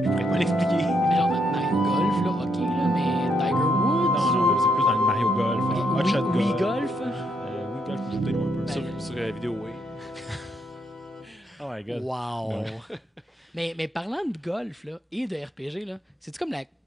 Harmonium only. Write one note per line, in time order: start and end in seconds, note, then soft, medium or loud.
0.05 3.47 G2 medium
0.05 3.47 F3 medium
0.05 8.18 B3 medium
3.51 8.18 C3 medium
3.51 8.18 E4 medium
8.22 11.20 C3 medium
8.22 11.21 E4 medium
8.22 11.21 B4 medium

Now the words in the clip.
Je pourrais pas l'expliquer. Mais genre, Ma- Mario Golf, là, ok, là, mais Tiger Woods. non, ou- non, ouais, c'est plus dans le Mario Golf, Ok, euh, Hot Wii- Shot Wii Golf. Golf? Euh, Wii Golf, je vais peut-être jouer un peu. Ben, Sur, sur la vidéo, oui. Oh my god. Wow. mais, mais parlant de golf là, et de RPG, là, c'est comme la